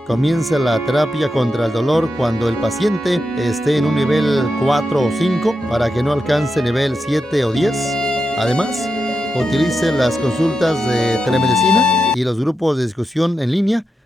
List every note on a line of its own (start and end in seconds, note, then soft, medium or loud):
0.00 0.12 E2 soft
0.00 0.13 C#4 soft
0.00 0.10 G#4 soft
0.00 0.13 G#4 soft
0.00 0.13 C#5 soft
0.09 0.70 C#2 soft
0.09 1.34 F4 medium
0.09 1.90 C#5 soft
0.72 1.29 C#4 soft
0.72 1.29 F4 soft
0.72 1.02 G#4 medium
0.72 1.30 C#5 soft
1.00 1.33 A4 soft
1.32 1.90 C#4 soft
1.32 1.95 D#4 medium
1.32 1.64 G#4 medium
1.32 1.90 G#4 soft
1.32 1.91 C#5 soft
1.62 1.93 F4 soft
1.93 2.52 D#2 soft
1.93 3.17 C#4 medium
1.93 2.55 F#4 medium
1.93 3.72 B4 medium
2.54 3.11 C#4 soft
2.54 3.12 F#4 soft
2.54 2.83 G#4 medium
2.54 3.12 B4 soft
2.84 3.77 F#4 medium
3.15 3.75 B3 medium
3.15 3.72 C#4 soft
3.15 3.72 F#4 soft
3.15 3.73 B4 medium
3.76 4.35 F#2 medium
3.76 4.38 A3 medium
3.76 4.07 A4 medium
3.76 4.33 C#5 medium
4.05 4.37 B4 medium
4.36 4.95 A3 medium
4.36 5.00 C#4 medium
4.36 4.95 C#4 soft
4.36 4.95 F#4 soft
4.36 4.68 A4 medium
4.36 4.97 C#5 medium
4.66 5.00 G#4 medium
4.98 5.62 A3 medium
4.98 5.57 C#4 soft
4.98 5.60 F#4 medium
4.98 5.58 F#4 soft
4.98 5.58 A4 soft
4.98 5.60 C#5 medium
5.60 6.23 E2 soft
5.60 7.23 G#3 medium
5.60 6.88 G#4 medium
5.60 6.17 C#5 soft
6.25 6.87 C#4 soft
6.25 6.87 G#4 soft
6.25 6.87 B4 soft
6.25 6.59 E5 medium
6.57 6.91 D#5 medium
6.91 7.51 C#4 soft
6.91 7.51 G#4 soft
6.91 7.51 B4 soft
6.91 7.25 C#5 soft
6.91 7.56 C#5 medium
7.23 7.55 B4 soft
7.54 9.37 C#2 medium
7.54 7.84 G#3 medium
7.54 8.13 C#4 medium
7.54 8.49 F5 loud
7.70 7.95 G#4 soft
7.85 8.18 G#3 medium
7.85 8.10 C#5 soft
8.01 8.26 G#4 medium
8.16 8.49 C#4 medium
8.16 9.39 C#4 medium
8.16 8.42 C#5 medium
8.33 8.57 G#4 medium
8.47 8.80 B3 medium
8.47 8.72 C#5 soft
8.47 8.77 F#5 medium
8.62 8.88 G#4 medium
8.78 9.12 A3 medium
8.78 8.95 A4 soft
8.78 9.42 F5 medium
8.94 9.19 G#4 medium
9.08 9.40 G#3 medium
9.08 9.34 C#5 medium
9.24 9.40 G#4 medium
9.40 11.25 D#2 medium
9.40 9.73 F#3 medium
9.40 10.65 D#4 medium
9.40 10.05 D#5 medium
9.54 9.81 F#4 soft
9.70 10.67 B3 medium
9.70 9.96 B4 medium
9.86 10.12 C#5 medium
10.02 10.28 B4 medium
10.02 10.68 C#5 medium
10.18 10.44 F#4 medium
10.34 10.60 C#5 medium
10.50 10.76 F#4 medium
10.67 11.00 A3 medium
10.67 11.31 D#4 medium
10.67 10.83 G#4 soft
10.67 11.28 F#5 loud
10.82 11.08 F#4 medium
10.99 11.31 G#3 medium
10.99 11.24 C#5 medium
11.15 11.30 B4 medium
11.29 12.14 F#2 medium
11.29 11.93 F#3 medium
11.29 12.14 C#4 medium
11.29 12.14 A5 loud
11.46 11.70 F#4 medium
11.60 11.85 A4 medium
11.76 12.00 C#5 medium
11.91 12.14 B3 medium
11.91 12.14 A4 medium
12.06 12.14 F#4 medium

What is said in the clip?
Comience la terapia contra el dolor cuando el paciente esté en un nivel 4 o 5 para que no alcance el nivel 7 o 10. Además, utilice las consultas de telemedicina y los grupos de discusión en línea